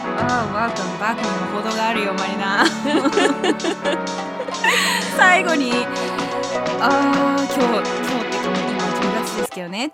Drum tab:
HH |--o---o---o---o-|--o---o---o---o-|--o---o---o---o-|x-oxxxoxxxoxx-ox|
SD |----------------|----------------|----------------|o---o---o---o---|

HH |x-oxxxoxxxoxx-ox|
SD |o---o---o---o---|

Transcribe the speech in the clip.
ああ Welcome back にも程があるよマリナ。最後に ああ今日今日っていうかもう今10月ですけどね。